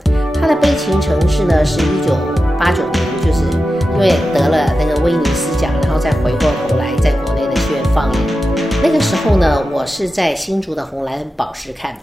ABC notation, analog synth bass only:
X:1
M:4/4
L:1/16
Q:1/4=104
K:D
V:1 name="Analog synth bass" clef=bass
D,, z D,, z D,, z D,, D,, D,, z D,, z D,, z D, z | E,, z E,, z E,, z E,, E,, E,, z E,, z E,, z E, z | B,,, z B,,, z B,,, z B,,, B,,, B,,, z B,,, z B,,, z B,, z | A,,, z A,,, z A,,, z A,,, A,,, A,,, z A,,, z A,,, z A,, z |
D,,2 z12 z2 |]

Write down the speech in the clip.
他的《悲情城市》呢是一九八九年，就是。因为得了那个威尼斯奖，然后再回过头来在国内的戏院放映。那个时候呢，我是在新竹的红蓝宝石看。